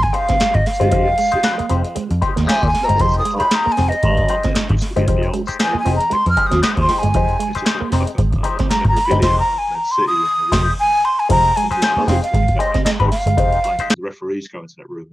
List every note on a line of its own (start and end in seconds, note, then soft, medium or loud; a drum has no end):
0.03 0.17 G#5 medium
0.03 kick medium
0.03 closed hi-hat soft
0.13 0.31 G#3 medium
0.13 0.28 D#4 medium
0.13 0.28 G4 medium
0.13 0.27 C5 medium
0.13 0.56 F5 loud
0.13 muted clean electric guitar stroke soft
0.13 closed hi-hat medium
0.28 0.38 C4 medium
0.28 muted clean electric guitar stroke soft
0.28 kick loud
0.28 snare soft
0.28 closed hi-hat medium
0.40 0.52 G#3 medium
0.40 muted clean electric guitar stroke soft
0.40 muted picked electric bass stroke medium
0.40 snare loud
0.40 closed hi-hat loud
0.54 0.64 G#1 medium
0.54 0.68 D#5 medium
0.54 muted clean electric guitar stroke soft
0.54 kick loud
0.54 closed hi-hat soft
0.66 1.97 F5 loud
0.66 muted clean electric guitar stroke soft
0.66 snare soft
0.66 open hi-hat medium
0.80 0.92 G1 medium
0.80 0.89 G#3 medium
0.80 0.90 G#3 medium
0.80 0.90 D#4 medium
0.80 0.90 G4 medium
0.80 0.91 C5 medium
0.80 closed hi-hat medium
0.90 1.12 F1 loud
0.90 1.04 F3 medium
0.90 1.12 G#3 medium
0.90 1.13 D#4 medium
0.90 1.13 G4 medium
0.90 1.13 C5 medium
0.90 kick loud
0.90 closed hi-hat medium
1.08 muted clean electric guitar stroke soft
1.17 1.30 G#3 medium
1.17 muted clean electric guitar stroke soft
1.17 closed hi-hat medium
1.32 1.42 G#3 soft
1.32 1.43 D#4 medium
1.32 1.43 G4 medium
1.32 1.44 C5 medium
1.32 muted picked electric bass stroke soft
1.32 closed hi-hat soft
1.43 1.65 G#3 medium
1.43 1.58 D#4 medium
1.43 1.58 G4 loud
1.43 1.57 C5 loud
1.43 muted clean electric guitar stroke soft
1.43 snare loud
1.43 closed hi-hat medium
1.58 1.67 A#3 medium
1.58 muted clean electric guitar stroke soft
1.58 muted picked electric bass stroke soft
1.58 closed hi-hat soft
1.70 1.82 F1 medium
1.70 1.87 G#3 medium
1.70 1.81 C4 medium
1.70 1.84 D#4 medium
1.70 1.83 G4 medium
1.70 1.83 C5 medium
1.70 closed hi-hat medium
1.84 muted clean electric guitar stroke soft
1.84 closed hi-hat soft
1.95 2.07 G#3 medium
1.95 muted clean electric guitar stroke medium
1.95 muted picked electric bass stroke soft
1.95 closed hi-hat medium
2.11 2.20 F2 medium
2.11 closed hi-hat soft
2.22 2.39 G#3 medium
2.22 2.36 D#4 medium
2.22 2.35 G4 medium
2.22 2.34 C5 medium
2.22 muted clean electric guitar stroke soft
2.22 kick medium
2.22 closed hi-hat medium
2.35 2.46 D#2 medium
2.35 2.45 A#3 medium
2.35 muted clean electric guitar stroke medium
2.35 snare soft
2.35 closed hi-hat medium
2.47 2.69 G#3 medium
2.47 2.59 G#3 medium
2.47 2.69 D#4 medium
2.47 2.69 G4 medium
2.47 2.70 C5 medium
2.47 2.65 G#5 loud
2.47 muted picked electric bass stroke medium
2.47 snare loud
2.47 closed hi-hat loud
2.63 2.72 D#2 medium
2.63 2.86 G#5 medium
2.63 kick medium
2.63 closed hi-hat soft
2.75 muted clean electric guitar stroke soft
2.75 snare soft
2.75 open hi-hat medium
2.85 2.97 G#3 medium
2.85 2.99 C5 medium
2.85 3.03 A#5 loud
2.89 2.98 G1 medium
2.89 2.98 G#3 medium
2.89 2.99 D#4 soft
2.89 2.99 G4 medium
2.89 closed hi-hat medium
2.99 3.20 F1 medium
2.99 3.12 F3 medium
2.99 3.21 G#3 medium
2.99 3.21 D#4 medium
2.99 3.21 G4 medium
2.99 3.21 C5 medium
2.99 3.18 C6 loud
2.99 kick loud
2.99 closed hi-hat medium
3.14 muted clean electric guitar stroke soft
3.14 closed hi-hat soft
3.19 3.34 D#6 loud
3.25 3.37 G#3 medium
3.25 muted clean electric guitar stroke soft
3.25 closed hi-hat medium
3.38 3.52 G4 medium
3.38 3.53 C5 medium
3.38 3.57 B5 medium
3.38 muted picked electric bass stroke soft
3.38 closed hi-hat soft
3.42 3.52 G#3 soft
3.42 3.52 D#4 medium
3.51 3.74 G#3 medium
3.51 3.67 D#4 medium
3.51 3.66 G4 loud
3.51 3.66 C5 medium
3.51 muted clean electric guitar stroke soft
3.51 snare loud
3.51 closed hi-hat medium
3.55 3.74 A#5 medium
3.66 3.75 A#3 medium
3.66 muted clean electric guitar stroke soft
3.66 muted picked electric bass stroke soft
3.72 3.90 G#5 medium
3.77 3.90 F1 medium
3.77 3.95 G#3 medium
3.77 3.89 C4 medium
3.77 3.93 D#4 medium
3.77 3.92 G4 medium
3.77 3.91 C5 medium
3.77 snare soft
3.77 open hi-hat soft
3.89 4.66 D#5 medium
3.89 muted clean electric guitar stroke medium
3.89 closed hi-hat medium
4.03 4.24 G#1 medium
4.03 4.15 G#3 medium
4.03 muted clean electric guitar stroke soft
4.03 kick loud
4.03 closed hi-hat medium
4.17 kick medium
4.17 closed hi-hat soft
4.29 4.47 G#3 medium
4.29 4.45 D#4 medium
4.29 4.44 G4 medium
4.29 4.44 C5 medium
4.29 muted clean electric guitar stroke medium
4.29 closed hi-hat medium
4.43 4.53 C4 medium
4.43 muted clean electric guitar stroke soft
4.43 kick medium
4.43 snare soft
4.43 closed hi-hat medium
4.55 4.66 G#3 medium
4.55 muted clean electric guitar stroke soft
4.55 muted picked electric bass stroke soft
4.55 snare loud
4.55 closed hi-hat loud
4.69 4.79 G#1 medium
4.69 muted clean electric guitar stroke medium
4.69 kick medium
4.69 closed hi-hat soft
4.82 muted clean electric guitar stroke soft
4.82 snare soft
4.82 open hi-hat medium
4.96 5.08 G1 medium
4.96 5.05 G#3 medium
4.96 5.06 G#3 medium
4.96 5.07 D#4 medium
4.96 5.07 G4 medium
4.96 5.08 C5 medium
4.96 closed hi-hat medium
5.07 5.28 F1 loud
5.07 5.19 F3 medium
5.07 5.28 G#3 medium
5.07 5.29 D#4 medium
5.07 5.29 G4 medium
5.07 5.29 C5 medium
5.07 kick loud
5.07 closed hi-hat medium
5.22 muted clean electric guitar stroke soft
5.22 closed hi-hat soft
5.33 5.45 G#3 medium
5.33 muted clean electric guitar stroke soft
5.33 closed hi-hat medium
5.47 5.58 G#3 soft
5.47 5.58 D#4 soft
5.47 5.59 G4 medium
5.47 5.59 C5 medium
5.47 muted picked electric bass stroke soft
5.47 closed hi-hat soft
5.59 5.80 G#3 medium
5.59 5.74 D#4 medium
5.59 5.74 G4 medium
5.59 5.74 C5 medium
5.59 5.77 G#5 medium
5.59 muted clean electric guitar stroke soft
5.59 snare loud
5.59 closed hi-hat medium
5.73 5.82 A#3 medium
5.73 muted picked electric bass stroke medium
5.73 muted clean electric guitar stroke soft
5.79 5.94 G#5 medium
5.85 5.97 F1 medium
5.85 6.02 G#3 medium
5.85 5.97 C4 loud
5.85 6.00 D#4 medium
5.85 6.00 G4 medium
5.85 5.99 C5 medium
5.85 open hi-hat medium
5.96 6.15 A#5 medium
6.00 muted clean electric guitar stroke medium
6.00 closed hi-hat medium
6.10 6.22 G#3 medium
6.10 6.29 C6 loud
6.10 muted clean electric guitar stroke soft
6.10 muted picked electric bass stroke soft
6.10 closed hi-hat medium
6.26 6.35 F2 medium
6.26 6.48 F6 loud
6.26 closed hi-hat soft
6.36 6.54 G#3 medium
6.36 6.52 D#4 medium
6.36 6.51 G4 medium
6.36 6.51 C5 medium
6.36 muted clean electric guitar stroke soft
6.36 kick medium
6.36 closed hi-hat medium
6.47 6.63 D#6 loud
6.51 6.61 D#2 medium
6.51 6.60 C4 medium
6.51 muted clean electric guitar stroke medium
6.51 snare soft
6.51 closed hi-hat medium
6.62 6.84 G#3 medium
6.62 6.74 G#3 medium
6.62 6.78 D#4 loud
6.62 6.77 G4 medium
6.62 6.76 C5 loud
6.62 6.69 D#6 loud
6.62 muted picked electric bass stroke medium
6.62 snare loud
6.62 closed hi-hat loud
6.77 6.86 D#2 medium
6.77 muted clean electric guitar stroke medium
6.77 kick medium
6.77 closed hi-hat soft
6.82 7.00 C6 medium
6.88 7.06 G#3 medium
6.88 7.05 D#4 medium
6.88 7.04 G4 medium
6.88 7.04 C5 medium
6.88 muted clean electric guitar stroke soft
6.88 snare soft
6.88 open hi-hat medium
6.99 7.76 G#5 medium
7.03 7.15 G1 medium
7.03 7.12 G#3 medium
7.03 muted clean electric guitar stroke soft
7.03 closed hi-hat medium
7.14 7.35 F1 loud
7.14 7.26 F3 medium
7.14 7.36 G#3 medium
7.14 7.36 D#4 medium
7.14 7.37 G4 medium
7.14 7.37 C5 medium
7.14 kick loud
7.14 closed hi-hat medium
7.28 muted clean electric guitar stroke soft
7.28 closed hi-hat soft
7.39 7.51 G#3 medium
7.39 muted clean electric guitar stroke soft
7.39 closed hi-hat medium
7.55 7.64 G#3 medium
7.55 7.65 D#4 medium
7.55 7.66 G4 medium
7.55 7.66 C5 medium
7.55 muted picked electric bass stroke medium
7.55 closed hi-hat medium
7.65 7.87 G#3 loud
7.65 7.81 D#4 loud
7.65 7.81 G4 loud
7.65 7.80 C5 loud
7.65 muted clean electric guitar stroke soft
7.65 snare loud
7.65 closed hi-hat medium
7.81 7.90 A#3 medium
7.81 muted clean electric guitar stroke soft
7.81 muted picked electric bass stroke soft
7.92 8.04 F1 medium
7.92 8.10 G#3 medium
7.92 8.04 C4 loud
7.92 8.08 D#4 medium
7.92 8.08 G4 medium
7.92 8.07 C5 medium
7.92 snare soft
7.92 open hi-hat medium
8.07 muted clean electric guitar stroke medium
8.07 closed hi-hat medium
8.18 8.39 G#1 loud
8.18 8.30 G#3 medium
8.18 muted clean electric guitar stroke soft
8.18 kick loud
8.18 closed hi-hat medium
8.32 kick medium
8.32 closed hi-hat soft
8.43 8.61 G#3 medium
8.43 8.59 D#4 medium
8.43 8.59 G4 medium
8.43 8.58 C5 medium
8.43 muted clean electric guitar stroke soft
8.43 closed hi-hat medium
8.59 8.68 C4 medium
8.59 muted clean electric guitar stroke medium
8.59 kick loud
8.59 snare soft
8.59 closed hi-hat medium
8.70 8.82 G#3 medium
8.70 8.87 A#5 medium
8.70 muted clean electric guitar stroke soft
8.70 muted picked electric bass stroke medium
8.70 snare loud
8.70 closed hi-hat loud
8.84 8.94 G#1 medium
8.84 9.07 A#5 medium
8.84 muted clean electric guitar stroke medium
8.84 kick medium
8.84 closed hi-hat soft
8.97 muted clean electric guitar stroke soft
8.97 snare soft
8.97 open hi-hat medium
9.05 9.22 B5 medium
9.10 9.20 G1 medium
9.10 9.19 G#3 medium
9.10 9.21 G#3 medium
9.10 9.21 D#4 medium
9.10 9.22 G4 medium
9.10 9.22 C5 medium
9.10 closed hi-hat medium
9.22 9.41 F1 loud
9.22 9.40 G#3 loud
9.22 9.41 D#4 loud
9.22 9.41 G4 medium
9.22 9.41 C5 loud
9.22 9.39 C6 loud
9.22 kick loud
9.22 snare loud
9.22 crash medium
9.40 9.60 A#5 medium
9.58 9.76 G#5 medium
9.75 9.93 A#5 medium
9.91 10.07 C6 loud
10.07 10.73 D#6 loud
10.52 10.70 F1 loud
10.52 10.70 G#3 loud
10.52 10.70 D#4 loud
10.52 10.71 G4 loud
10.52 10.71 C5 loud
10.52 kick loud
10.52 snare medium
10.52 crash medium
10.80 11.06 G#5 loud
11.05 11.21 C6 loud
11.20 11.30 G#5 medium
11.29 11.50 F1 loud
11.29 11.41 F3 medium
11.29 11.50 G#3 medium
11.29 11.51 D#4 medium
11.29 11.51 G4 medium
11.29 11.51 C5 medium
11.29 11.58 A#5 loud
11.29 kick loud
11.29 closed hi-hat medium
11.29 crash loud
11.45 muted clean electric guitar stroke soft
11.45 closed hi-hat soft
11.56 11.68 G#3 medium
11.56 11.70 G#5 loud
11.56 muted clean electric guitar stroke soft
11.56 closed hi-hat medium
11.70 11.81 G#3 medium
11.70 11.82 D#4 medium
11.70 11.83 G4 medium
11.70 11.83 C5 medium
11.70 12.10 G#5 medium
11.70 muted picked electric bass stroke medium
11.70 closed hi-hat medium
11.82 12.03 G#3 loud
11.82 11.96 D#4 medium
11.82 11.96 G4 loud
11.82 11.95 C5 loud
11.82 muted clean electric guitar stroke soft
11.82 snare loud
11.82 closed hi-hat medium
11.97 12.06 A#3 medium
11.97 muted clean electric guitar stroke soft
11.97 muted picked electric bass stroke medium
12.07 12.19 F1 medium
12.07 12.24 G#3 medium
12.07 12.20 C4 medium
12.07 12.24 D#4 medium
12.07 12.23 G4 medium
12.07 12.22 C5 medium
12.07 12.22 F5 medium
12.07 snare soft
12.07 open hi-hat medium
12.23 12.62 F5 medium
12.23 muted clean electric guitar stroke medium
12.23 closed hi-hat soft
12.33 12.54 G#1 loud
12.33 12.46 G#3 medium
12.33 muted clean electric guitar stroke medium
12.33 kick loud
12.33 closed hi-hat medium
12.48 kick medium
12.48 closed hi-hat soft
12.59 12.76 G#3 medium
12.59 12.73 D#4 medium
12.59 12.73 G4 medium
12.59 12.72 C5 medium
12.59 12.84 D#5 medium
12.59 muted clean electric guitar stroke soft
12.59 closed hi-hat medium
12.74 12.83 C4 medium
12.74 muted clean electric guitar stroke soft
12.74 kick medium
12.74 snare soft
12.74 closed hi-hat medium
12.85 12.97 G#3 medium
12.85 12.91 D#5 loud
12.85 muted clean electric guitar stroke soft
12.85 muted picked electric bass stroke medium
12.85 snare loud
12.85 closed hi-hat loud
13.00 13.09 G#1 medium
13.00 13.11 G#3 medium
13.00 13.11 D#4 medium
13.00 13.12 G4 medium
13.00 13.12 C5 medium
13.00 kick medium
13.00 closed hi-hat soft
13.11 13.94 F5 medium
13.11 muted clean electric guitar stroke soft
13.11 snare soft
13.11 open hi-hat medium
13.26 13.37 G1 medium
13.26 13.35 G#3 medium
13.26 muted clean electric guitar stroke soft
13.26 closed hi-hat medium
13.37 13.57 F1 loud
13.37 13.58 G#3 medium
13.37 13.58 D#4 medium
13.37 13.59 G4 medium
13.37 13.59 C5 medium
13.37 kick loud
13.37 closed hi-hat medium
13.52 closed hi-hat soft
13.64 muted clean electric guitar stroke medium
13.64 closed hi-hat medium
13.79 13.89 G#3 medium
13.79 13.90 D#4 medium
13.79 13.90 G4 medium
13.79 13.91 C5 medium
13.79 muted picked electric bass stroke medium
13.79 closed hi-hat medium
13.90 13.94 G#3 medium
13.90 13.94 D#4 medium
13.90 snare loud
13.90 closed hi-hat medium